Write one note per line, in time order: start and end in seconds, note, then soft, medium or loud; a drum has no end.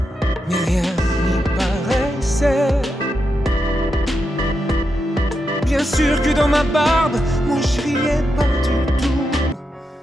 0.22 0.33 G3 medium
0.22 0.33 D4 medium
0.22 0.34 E4 medium
0.22 0.34 C5 medium
0.22 kick medium
0.36 cross-stick medium
0.53 0.64 G3 medium
0.53 0.64 D4 medium
0.53 0.65 E4 medium
0.53 0.65 C5 medium
0.67 kick medium
0.84 snare medium
0.98 1.42 A1 loud
0.98 3.43 C3 medium
0.98 1.42 G3 medium
0.98 3.43 A3 medium
0.98 1.42 C4 medium
0.98 1.42 E4 medium
0.98 3.43 G4 medium
0.98 1.42 A4 loud
0.98 kick loud
0.98 closed hi-hat medium
0.98 crash loud
1.45 1.74 A1 loud
1.45 1.57 G3 medium
1.45 1.57 C4 medium
1.45 1.57 E4 medium
1.45 1.57 A4 medium
1.45 kick medium
1.60 snare loud
1.60 clap medium
1.60 closed hi-hat medium
1.91 2.06 G1 medium
1.91 2.04 G3 medium
1.91 2.04 C4 medium
1.91 2.04 E4 medium
1.91 2.04 A4 medium
1.91 kick loud
1.91 snare loud
1.91 clap loud
2.22 2.50 A1 loud
2.22 closed hi-hat medium
2.69 kick medium
2.84 cross-stick medium
2.84 snare medium
2.84 closed hi-hat medium
3.00 3.12 G3 medium
3.00 3.12 C4 medium
3.00 3.12 E4 medium
3.00 3.12 A4 medium
3.15 3.43 G1 medium
3.45 3.89 E1 loud
3.45 5.91 D3 medium
3.45 5.91 G3 medium
3.45 3.89 G3 medium
3.45 3.89 D4 medium
3.45 5.91 E4 medium
3.45 3.89 E4 medium
3.45 3.89 B4 loud
3.45 kick loud
3.45 closed hi-hat medium
3.93 4.22 E1 loud
3.93 4.05 G3 medium
3.93 4.05 D4 medium
3.93 4.05 E4 medium
3.93 4.05 B4 medium
3.93 kick medium
4.07 snare loud
4.07 clap medium
4.07 closed hi-hat medium
4.38 4.54 F1 medium
4.38 4.52 G3 medium
4.38 4.52 D4 medium
4.38 4.52 E4 medium
4.38 4.52 B4 medium
4.69 4.98 E1 loud
4.69 4.82 G3 medium
4.69 4.83 D4 medium
4.69 4.83 E4 medium
4.69 4.83 B4 loud
4.69 kick medium
4.69 closed hi-hat medium
5.17 5.28 G3 medium
5.17 5.28 D4 medium
5.17 5.29 E4 medium
5.17 5.29 B4 medium
5.17 kick medium
5.31 cross-stick loud
5.31 closed hi-hat medium
5.47 5.59 G3 medium
5.47 5.59 D4 medium
5.47 5.59 E4 medium
5.47 5.59 B4 medium
5.62 kick medium
5.79 snare medium
5.93 6.37 F1 loud
5.93 8.38 C3 medium
5.93 6.36 A3 medium
5.93 8.38 A3 medium
5.93 6.36 C4 medium
5.93 6.37 F4 medium
5.93 8.38 F4 medium
5.93 6.37 C5 loud
5.93 kick loud
5.93 closed hi-hat medium
5.93 swell medium
6.40 6.69 F1 loud
6.40 6.52 A3 medium
6.40 6.52 C4 medium
6.40 6.52 F4 medium
6.40 6.52 C5 medium
6.40 kick medium
6.55 snare loud
6.55 clap medium
6.55 closed hi-hat medium
6.86 7.01 E1 medium
6.86 6.99 A3 medium
6.86 6.99 C4 medium
6.86 6.99 F4 medium
6.86 6.99 C5 medium
6.86 kick loud
6.86 snare loud
6.86 clap loud
7.17 7.45 F1 loud
7.17 closed hi-hat medium
7.64 kick medium
7.79 cross-stick medium
7.79 snare medium
7.79 closed hi-hat medium
7.95 8.07 A3 medium
7.95 8.07 C4 medium
7.95 8.07 F4 medium
7.95 8.07 C5 medium
8.10 8.42 F1 medium
8.40 8.84 C2 loud
8.40 9.52 D3 medium
8.40 8.84 G3 medium
8.40 9.52 C4 medium
8.40 8.84 D4 medium
8.40 9.52 E4 medium
8.40 8.84 E4 medium
8.40 8.84 C5 loud
8.40 kick loud
8.40 closed hi-hat medium
8.88 9.16 C2 medium
8.88 8.99 G3 medium
8.88 8.99 D4 medium
8.88 9.00 E4 medium
8.88 9.00 C5 medium
8.88 kick medium
9.02 snare loud
9.02 clap medium
9.02 closed hi-hat medium
9.33 9.49 D2 medium
9.33 9.46 G3 medium
9.33 9.46 D4 medium
9.33 9.47 E4 medium
9.33 9.47 C5 medium
9.33 snare loud
9.33 clap loud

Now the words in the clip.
mais rien n'y paraissait. Bien sûr que dans ma barbe, moi je riais pas du tout.